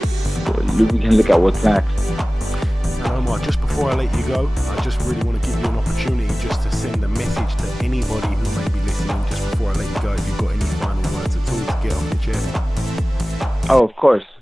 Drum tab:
CC |x---------------|----------------|----------------|----------------|
RD |----------------|----------------|----------------|----------------|
HH |x-oxx-oxx-oxx-ox|x-oxx-oxx-oxx-ox|x-oxx-oxx-oxx-ox|x-oxx-oxx-oxx-ox|
CP |----x-x-----x---|----x-------x---|----x-x-----x---|----x-------x---|
CG |---o--o--------o|---o------o---o-|---o--o--------o|---o--o---o---o-|
BD |o---o---o---o---|o---o---o---o---|o---o---o---o---|o---o---o---o---|

CC |----------------|----------------|----------------|----------------|
RD |--x---x---x---x-|--x---x---x---x-|--x---x---x---x-|--x---x---x---x-|
HH |x-oxx-oxx-oxx-ox|x-oxx-oxx-oxx-ox|x-oxx-oxx-oxx-ox|x-oxx-oxx-oxx-ox|
CP |----x-x-----x---|----x-------x---|----x-x-----x---|----x-------x---|
CG |---o--o--------o|---o------o---o-|---o--o--------o|---o--o---o---o-|
BD |o---o---o---o---|o---o---o---o---|o---o---o---o---|o---o---o---o---|